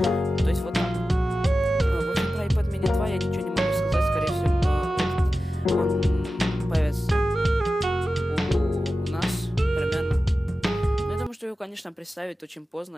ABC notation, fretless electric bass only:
X:1
M:4/4
L:1/16
Q:"Swing 16ths" 1/4=85
K:F#
V:1 name="Fretless electric bass" clef=bass
F,,,3 z A,,,4 G,,,3 z E,,,4 | F,,,3 z G,,,4 F,,,3 z E,,,4 | F,,,3 z A,,,4 G,,,3 z E,,,4 | F,,,4 A,,,2 F,,,2 E,,,4 G,,,2 E,,,2 |]